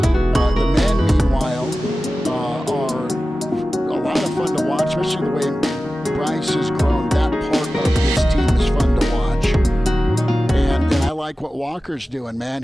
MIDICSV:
0, 0, Header, 1, 8, 480
1, 0, Start_track
1, 0, Key_signature, -6, "minor"
1, 0, Tempo, 422535
1, 1598, Time_signature, 4, 2, 24, 8
1, 12601, End_track
2, 0, Start_track
2, 0, Title_t, "Synth bell"
2, 0, Program_c, 0, 98
2, 405, Note_on_c, 0, 85, 85
2, 1079, Note_off_c, 0, 85, 0
2, 12601, End_track
3, 0, Start_track
3, 0, Title_t, "Nylon-string guitar"
3, 0, Program_c, 1, 24
3, 36, Note_on_c, 1, 64, 78
3, 134, Note_off_c, 1, 64, 0
3, 162, Note_on_c, 1, 66, 88
3, 355, Note_off_c, 1, 66, 0
3, 400, Note_on_c, 1, 68, 82
3, 594, Note_off_c, 1, 68, 0
3, 638, Note_on_c, 1, 70, 89
3, 1089, Note_off_c, 1, 70, 0
3, 1119, Note_on_c, 1, 71, 72
3, 1570, Note_off_c, 1, 71, 0
3, 1604, Note_on_c, 1, 75, 98
3, 1796, Note_off_c, 1, 75, 0
3, 1837, Note_on_c, 1, 66, 82
3, 2032, Note_off_c, 1, 66, 0
3, 2080, Note_on_c, 1, 68, 74
3, 2530, Note_off_c, 1, 68, 0
3, 2565, Note_on_c, 1, 70, 85
3, 3013, Note_off_c, 1, 70, 0
3, 3038, Note_on_c, 1, 68, 70
3, 3232, Note_off_c, 1, 68, 0
3, 3519, Note_on_c, 1, 66, 98
3, 3857, Note_off_c, 1, 66, 0
3, 3878, Note_on_c, 1, 63, 66
3, 3976, Note_off_c, 1, 63, 0
3, 4000, Note_on_c, 1, 65, 90
3, 4194, Note_off_c, 1, 65, 0
3, 4239, Note_on_c, 1, 66, 84
3, 4577, Note_off_c, 1, 66, 0
3, 4601, Note_on_c, 1, 63, 83
3, 4795, Note_off_c, 1, 63, 0
3, 4839, Note_on_c, 1, 65, 78
3, 4936, Note_off_c, 1, 65, 0
3, 4960, Note_on_c, 1, 66, 78
3, 5154, Note_off_c, 1, 66, 0
3, 5200, Note_on_c, 1, 63, 79
3, 5394, Note_off_c, 1, 63, 0
3, 5441, Note_on_c, 1, 75, 103
3, 5635, Note_off_c, 1, 75, 0
3, 5682, Note_on_c, 1, 66, 73
3, 5875, Note_off_c, 1, 66, 0
3, 5920, Note_on_c, 1, 68, 72
3, 6370, Note_off_c, 1, 68, 0
3, 6401, Note_on_c, 1, 70, 79
3, 6851, Note_off_c, 1, 70, 0
3, 6877, Note_on_c, 1, 68, 79
3, 7072, Note_off_c, 1, 68, 0
3, 7362, Note_on_c, 1, 66, 92
3, 7699, Note_off_c, 1, 66, 0
3, 7715, Note_on_c, 1, 63, 74
3, 7813, Note_off_c, 1, 63, 0
3, 7834, Note_on_c, 1, 65, 79
3, 8031, Note_off_c, 1, 65, 0
3, 8083, Note_on_c, 1, 66, 76
3, 8276, Note_off_c, 1, 66, 0
3, 8320, Note_on_c, 1, 68, 80
3, 8770, Note_off_c, 1, 68, 0
3, 8798, Note_on_c, 1, 70, 84
3, 9249, Note_off_c, 1, 70, 0
3, 9282, Note_on_c, 1, 75, 98
3, 9475, Note_off_c, 1, 75, 0
3, 9518, Note_on_c, 1, 66, 85
3, 9712, Note_off_c, 1, 66, 0
3, 9759, Note_on_c, 1, 68, 79
3, 10210, Note_off_c, 1, 68, 0
3, 10245, Note_on_c, 1, 70, 82
3, 10693, Note_off_c, 1, 70, 0
3, 10720, Note_on_c, 1, 68, 75
3, 10914, Note_off_c, 1, 68, 0
3, 11203, Note_on_c, 1, 66, 101
3, 11539, Note_off_c, 1, 66, 0
3, 11559, Note_on_c, 1, 63, 65
3, 11656, Note_off_c, 1, 63, 0
3, 11679, Note_on_c, 1, 65, 97
3, 11873, Note_off_c, 1, 65, 0
3, 11921, Note_on_c, 1, 66, 86
3, 12258, Note_off_c, 1, 66, 0
3, 12283, Note_on_c, 1, 63, 80
3, 12476, Note_off_c, 1, 63, 0
3, 12523, Note_on_c, 1, 65, 77
3, 12601, Note_off_c, 1, 65, 0
3, 12601, End_track
4, 0, Start_track
4, 0, Title_t, "Grand piano"
4, 0, Program_c, 2, 0
4, 0, Control_c, 2, 64, 127
4, 0, Note_on_c, 2, 52, 93
4, 0, Note_on_c, 2, 56, 77
4, 0, Note_on_c, 2, 59, 81
4, 0, Note_on_c, 2, 63, 87
4, 0, Note_on_c, 2, 64, 98
4, 139, Note_off_c, 2, 59, 0
4, 156, Note_on_c, 2, 59, 91
4, 401, Note_off_c, 2, 63, 0
4, 401, Note_on_c, 2, 63, 86
4, 641, Note_off_c, 2, 64, 0
4, 641, Note_on_c, 2, 64, 94
4, 870, Note_off_c, 2, 52, 0
4, 887, Note_on_c, 2, 52, 81
4, 1099, Note_off_c, 2, 56, 0
4, 1116, Note_on_c, 2, 56, 87
4, 1346, Note_off_c, 2, 59, 0
4, 1363, Note_on_c, 2, 59, 89
4, 1597, Note_off_c, 2, 56, 0
4, 1600, Note_off_c, 2, 63, 0
4, 1600, Note_off_c, 2, 64, 0
4, 1601, Note_off_c, 2, 59, 0
4, 1603, Note_off_c, 2, 52, 0
4, 1603, Note_on_c, 2, 51, 86
4, 1614, Control_c, 2, 64, 0
4, 1820, Control_c, 2, 64, 127
4, 1843, Note_on_c, 2, 54, 83
4, 2079, Note_on_c, 2, 58, 86
4, 2314, Note_on_c, 2, 61, 82
4, 2559, Note_on_c, 2, 63, 99
4, 2778, Note_off_c, 2, 51, 0
4, 2795, Note_on_c, 2, 51, 72
4, 3023, Note_off_c, 2, 54, 0
4, 3041, Note_on_c, 2, 54, 82
4, 3257, Note_off_c, 2, 58, 0
4, 3274, Note_on_c, 2, 58, 84
4, 3503, Note_off_c, 2, 51, 0
4, 3516, Note_off_c, 2, 61, 0
4, 3520, Note_on_c, 2, 51, 84
4, 3742, Note_off_c, 2, 54, 0
4, 3759, Note_off_c, 2, 63, 0
4, 3759, Note_on_c, 2, 54, 75
4, 3978, Note_off_c, 2, 58, 0
4, 3995, Note_on_c, 2, 58, 84
4, 4239, Note_on_c, 2, 61, 85
4, 4480, Note_on_c, 2, 63, 92
4, 4701, Note_off_c, 2, 51, 0
4, 4718, Note_on_c, 2, 51, 74
4, 4940, Note_off_c, 2, 54, 0
4, 4957, Note_on_c, 2, 54, 80
4, 5180, Note_off_c, 2, 58, 0
4, 5197, Note_on_c, 2, 58, 81
4, 5419, Note_off_c, 2, 51, 0
4, 5436, Note_on_c, 2, 51, 89
4, 5439, Note_off_c, 2, 61, 0
4, 5661, Note_off_c, 2, 54, 0
4, 5679, Note_off_c, 2, 63, 0
4, 5679, Note_on_c, 2, 54, 79
4, 5903, Note_off_c, 2, 58, 0
4, 5920, Note_on_c, 2, 58, 83
4, 6163, Note_on_c, 2, 61, 88
4, 6395, Note_on_c, 2, 63, 100
4, 6622, Note_off_c, 2, 51, 0
4, 6639, Note_on_c, 2, 51, 77
4, 6858, Note_off_c, 2, 54, 0
4, 6875, Note_on_c, 2, 54, 89
4, 7101, Note_off_c, 2, 58, 0
4, 7118, Note_on_c, 2, 58, 89
4, 7339, Note_off_c, 2, 51, 0
4, 7356, Note_on_c, 2, 51, 92
4, 7360, Note_off_c, 2, 61, 0
4, 7579, Note_off_c, 2, 54, 0
4, 7596, Note_on_c, 2, 54, 80
4, 7597, Note_off_c, 2, 63, 0
4, 7823, Note_off_c, 2, 58, 0
4, 7840, Note_on_c, 2, 58, 89
4, 8076, Note_on_c, 2, 61, 84
4, 8315, Note_on_c, 2, 63, 90
4, 8538, Note_off_c, 2, 51, 0
4, 8555, Note_on_c, 2, 51, 76
4, 8779, Note_off_c, 2, 54, 0
4, 8796, Note_on_c, 2, 54, 82
4, 9020, Note_off_c, 2, 58, 0
4, 9037, Note_on_c, 2, 58, 79
4, 9264, Note_off_c, 2, 51, 0
4, 9277, Note_off_c, 2, 54, 0
4, 9277, Note_off_c, 2, 61, 0
4, 9277, Note_off_c, 2, 63, 0
4, 9278, Note_off_c, 2, 58, 0
4, 9281, Note_on_c, 2, 51, 89
4, 9292, Control_c, 2, 64, 0
4, 9518, Control_c, 2, 64, 127
4, 9522, Note_on_c, 2, 54, 80
4, 9761, Note_on_c, 2, 58, 89
4, 9995, Note_on_c, 2, 61, 82
4, 10239, Note_on_c, 2, 63, 101
4, 10459, Note_off_c, 2, 51, 0
4, 10476, Note_on_c, 2, 51, 75
4, 10704, Note_off_c, 2, 54, 0
4, 10721, Note_on_c, 2, 54, 87
4, 10937, Note_off_c, 2, 58, 0
4, 10954, Note_on_c, 2, 58, 85
4, 11183, Note_off_c, 2, 51, 0
4, 11196, Note_off_c, 2, 61, 0
4, 11200, Note_on_c, 2, 51, 86
4, 11421, Note_off_c, 2, 54, 0
4, 11438, Note_on_c, 2, 54, 76
4, 11439, Note_off_c, 2, 63, 0
4, 11660, Note_off_c, 2, 58, 0
4, 11677, Note_on_c, 2, 58, 83
4, 11920, Note_on_c, 2, 61, 89
4, 12161, Note_on_c, 2, 63, 93
4, 12382, Note_off_c, 2, 51, 0
4, 12399, Note_on_c, 2, 51, 79
4, 12601, Note_off_c, 2, 51, 0
4, 12601, Note_off_c, 2, 54, 0
4, 12601, Note_off_c, 2, 58, 0
4, 12601, Note_off_c, 2, 61, 0
4, 12601, Note_off_c, 2, 63, 0
4, 12601, End_track
5, 0, Start_track
5, 0, Title_t, "808-style bass"
5, 0, Program_c, 3, 38
5, 39, Note_on_c, 3, 28, 104
5, 385, Note_off_c, 3, 28, 0
5, 400, Note_on_c, 3, 28, 105
5, 759, Note_on_c, 3, 30, 98
5, 776, Note_off_c, 3, 28, 0
5, 873, Note_off_c, 3, 30, 0
5, 880, Note_on_c, 3, 28, 110
5, 1120, Note_on_c, 3, 44, 99
5, 1137, Note_off_c, 3, 28, 0
5, 1233, Note_off_c, 3, 44, 0
5, 1239, Note_on_c, 3, 28, 104
5, 1354, Note_off_c, 3, 28, 0
5, 1359, Note_on_c, 3, 27, 107
5, 1589, Note_off_c, 3, 27, 0
5, 9278, Note_on_c, 3, 27, 107
5, 9518, Note_on_c, 3, 39, 96
5, 9535, Note_off_c, 3, 27, 0
5, 9632, Note_off_c, 3, 39, 0
5, 9638, Note_on_c, 3, 27, 101
5, 9878, Note_on_c, 3, 30, 98
5, 9895, Note_off_c, 3, 27, 0
5, 9992, Note_off_c, 3, 30, 0
5, 9999, Note_on_c, 3, 27, 105
5, 10690, Note_off_c, 3, 27, 0
5, 10719, Note_on_c, 3, 27, 101
5, 10834, Note_off_c, 3, 27, 0
5, 10840, Note_on_c, 3, 27, 102
5, 10954, Note_off_c, 3, 27, 0
5, 10960, Note_on_c, 3, 27, 106
5, 11440, Note_on_c, 3, 46, 101
5, 11457, Note_off_c, 3, 27, 0
5, 11895, Note_off_c, 3, 46, 0
5, 11920, Note_on_c, 3, 27, 106
5, 12160, Note_on_c, 3, 39, 100
5, 12177, Note_off_c, 3, 27, 0
5, 12387, Note_off_c, 3, 39, 0
5, 12399, Note_on_c, 3, 39, 103
5, 12601, Note_off_c, 3, 39, 0
5, 12601, End_track
6, 0, Start_track
6, 0, Title_t, "Downlifter"
6, 0, Program_c, 4, 103
6, 1599, Note_on_c, 4, 60, 83
6, 5439, Note_off_c, 4, 60, 0
6, 12601, End_track
7, 0, Start_track
7, 0, Title_t, "Reverse cymbal"
7, 0, Program_c, 5, 119
7, 8319, Note_on_c, 5, 60, 86
7, 9279, Note_off_c, 5, 60, 0
7, 12601, End_track
8, 0, Start_track
8, 0, Title_t, "Drums"
8, 38, Note_on_c, 9, 42, 84
8, 39, Note_on_c, 9, 36, 89
8, 152, Note_off_c, 9, 42, 0
8, 153, Note_off_c, 9, 36, 0
8, 398, Note_on_c, 9, 42, 87
8, 399, Note_on_c, 9, 37, 90
8, 400, Note_on_c, 9, 36, 104
8, 512, Note_off_c, 9, 37, 0
8, 512, Note_off_c, 9, 42, 0
8, 513, Note_off_c, 9, 36, 0
8, 877, Note_on_c, 9, 38, 118
8, 991, Note_off_c, 9, 38, 0
8, 999, Note_on_c, 9, 42, 80
8, 1112, Note_off_c, 9, 42, 0
8, 1238, Note_on_c, 9, 42, 70
8, 1240, Note_on_c, 9, 36, 100
8, 1352, Note_off_c, 9, 42, 0
8, 1353, Note_off_c, 9, 36, 0
8, 1358, Note_on_c, 9, 37, 90
8, 1359, Note_on_c, 9, 36, 92
8, 1360, Note_on_c, 9, 42, 83
8, 1472, Note_off_c, 9, 36, 0
8, 1472, Note_off_c, 9, 37, 0
8, 1474, Note_off_c, 9, 42, 0
8, 1599, Note_on_c, 9, 42, 93
8, 1713, Note_off_c, 9, 42, 0
8, 1958, Note_on_c, 9, 42, 80
8, 2071, Note_off_c, 9, 42, 0
8, 2317, Note_on_c, 9, 42, 83
8, 2431, Note_off_c, 9, 42, 0
8, 2558, Note_on_c, 9, 42, 71
8, 2672, Note_off_c, 9, 42, 0
8, 3038, Note_on_c, 9, 42, 77
8, 3152, Note_off_c, 9, 42, 0
8, 3281, Note_on_c, 9, 42, 80
8, 3394, Note_off_c, 9, 42, 0
8, 3518, Note_on_c, 9, 42, 90
8, 3632, Note_off_c, 9, 42, 0
8, 3877, Note_on_c, 9, 42, 80
8, 3991, Note_off_c, 9, 42, 0
8, 4238, Note_on_c, 9, 42, 83
8, 4352, Note_off_c, 9, 42, 0
8, 4719, Note_on_c, 9, 38, 107
8, 4832, Note_off_c, 9, 38, 0
8, 4839, Note_on_c, 9, 42, 76
8, 4953, Note_off_c, 9, 42, 0
8, 5078, Note_on_c, 9, 42, 69
8, 5192, Note_off_c, 9, 42, 0
8, 5201, Note_on_c, 9, 42, 84
8, 5314, Note_off_c, 9, 42, 0
8, 5438, Note_on_c, 9, 42, 92
8, 5551, Note_off_c, 9, 42, 0
8, 5798, Note_on_c, 9, 42, 81
8, 5911, Note_off_c, 9, 42, 0
8, 6157, Note_on_c, 9, 42, 83
8, 6271, Note_off_c, 9, 42, 0
8, 6397, Note_on_c, 9, 38, 111
8, 6399, Note_on_c, 9, 42, 70
8, 6511, Note_off_c, 9, 38, 0
8, 6512, Note_off_c, 9, 42, 0
8, 6878, Note_on_c, 9, 42, 75
8, 6992, Note_off_c, 9, 42, 0
8, 7121, Note_on_c, 9, 42, 81
8, 7235, Note_off_c, 9, 42, 0
8, 7358, Note_on_c, 9, 42, 92
8, 7472, Note_off_c, 9, 42, 0
8, 7717, Note_on_c, 9, 42, 78
8, 7719, Note_on_c, 9, 36, 88
8, 7831, Note_off_c, 9, 42, 0
8, 7832, Note_off_c, 9, 36, 0
8, 8078, Note_on_c, 9, 42, 82
8, 8079, Note_on_c, 9, 36, 99
8, 8192, Note_off_c, 9, 42, 0
8, 8193, Note_off_c, 9, 36, 0
8, 8558, Note_on_c, 9, 38, 112
8, 8671, Note_off_c, 9, 38, 0
8, 8679, Note_on_c, 9, 42, 76
8, 8792, Note_off_c, 9, 42, 0
8, 8919, Note_on_c, 9, 36, 97
8, 8919, Note_on_c, 9, 42, 70
8, 9032, Note_off_c, 9, 42, 0
8, 9033, Note_off_c, 9, 36, 0
8, 9038, Note_on_c, 9, 36, 89
8, 9040, Note_on_c, 9, 42, 83
8, 9152, Note_off_c, 9, 36, 0
8, 9154, Note_off_c, 9, 42, 0
8, 9278, Note_on_c, 9, 42, 97
8, 9279, Note_on_c, 9, 36, 107
8, 9392, Note_off_c, 9, 36, 0
8, 9392, Note_off_c, 9, 42, 0
8, 9637, Note_on_c, 9, 42, 82
8, 9638, Note_on_c, 9, 36, 88
8, 9751, Note_off_c, 9, 42, 0
8, 9752, Note_off_c, 9, 36, 0
8, 9998, Note_on_c, 9, 42, 83
8, 9999, Note_on_c, 9, 36, 99
8, 10111, Note_off_c, 9, 42, 0
8, 10112, Note_off_c, 9, 36, 0
8, 10236, Note_on_c, 9, 38, 110
8, 10238, Note_on_c, 9, 42, 73
8, 10350, Note_off_c, 9, 38, 0
8, 10351, Note_off_c, 9, 42, 0
8, 10718, Note_on_c, 9, 42, 79
8, 10832, Note_off_c, 9, 42, 0
8, 10839, Note_on_c, 9, 36, 97
8, 10953, Note_off_c, 9, 36, 0
8, 10961, Note_on_c, 9, 42, 83
8, 11075, Note_off_c, 9, 42, 0
8, 11199, Note_on_c, 9, 42, 97
8, 11313, Note_off_c, 9, 42, 0
8, 11557, Note_on_c, 9, 42, 82
8, 11671, Note_off_c, 9, 42, 0
8, 11919, Note_on_c, 9, 42, 87
8, 11920, Note_on_c, 9, 36, 98
8, 12032, Note_off_c, 9, 42, 0
8, 12033, Note_off_c, 9, 36, 0
8, 12399, Note_on_c, 9, 38, 112
8, 12512, Note_off_c, 9, 38, 0
8, 12519, Note_on_c, 9, 42, 80
8, 12601, Note_off_c, 9, 42, 0
8, 12601, End_track
0, 0, End_of_file